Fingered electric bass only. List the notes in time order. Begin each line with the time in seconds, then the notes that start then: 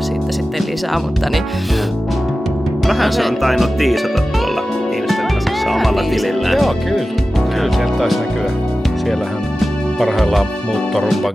Already playing: D2
0.77 muted fingered electric bass stroke
0.94 D2
1.53 F#2
1.71 A2
1.91 A1
2.08 B1
2.46 C#2
2.66 D2
2.83 D2
3.41 C#2
3.58 C#2
4.18 D2
5.30 A1
5.47 C#2
5.84 F#1
6.42 E1
6.59 E1
7.18 F#1
7.36 B1
8.30 A1
8.47 B1
8.85 E2
9.43 D2
9.60 D2
10.19 E2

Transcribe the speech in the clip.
siitä sitten lisää, mutta niin, Joo. Vähän No se se- on tainnut mm. tiisata tuolla Instagramissa omalla tiisannut. tilillään. Joo, kyllä. Mm. Kyllä sieltä taisi näkyä. Siellähän parhaillaan muuttorumpan